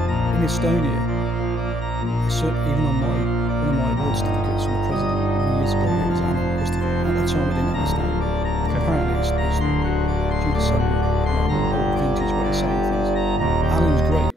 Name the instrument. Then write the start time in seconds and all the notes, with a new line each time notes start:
pipe organ
0.08 A#1 A#2 A#5
0.25 A#3
0.34 F4
0.41 F3
0.58 A#3 D5
0.82 A#5
1.07 F3 D5
1.24 A#3
1.32 F4
1.41 F3
1.57 A#3 D5
1.81 A#5
2.06 A#1 A#2 A#5
2.31 F4
2.54 D5
2.78 A#5
3.01 F3 D5
3.26 F4
3.49 D5
3.73 A#5
3.96 G1 G2 A#5
4.20 D#4
4.44 D#5
4.67 A#5
4.91 G1 G2 D#5
5.15 D#4
5.39 D#5
5.63 A#5
5.86 F1 F2 A5
6.10 F4
6.34 C5
6.58 A5
6.81 C3 C5
7.04 F4
7.27 C5
7.51 A5
7.74 D1 D2 A#5
7.98 F4
8.21 D5
8.45 A#5
8.68 D1 D2 D5
8.92 F4
9.14 D5
9.38 A#5
9.60 D1 D2 C6
9.84 F#4
10.08 D5
10.31 C6
10.55 A2 D5
10.79 F#4
11.02 D5
11.26 C6
11.49 G1 G2 A#5
11.72 G4
11.96 D5
12.20 A#5
12.44 D3 D5
12.68 G4
12.92 D5
13.15 A#5
13.39 D#1 D#2 A#5
13.63 G4
13.88 D#5
14.11 A#5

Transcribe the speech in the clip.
in Estonia, a certain, even on my one of my award certificates from the president many years ago, it was Alan Christopher. And at the time, I didn't understand. Okay. apparently, it's, it's due to some you know old vintage way of saying things. Alan's great.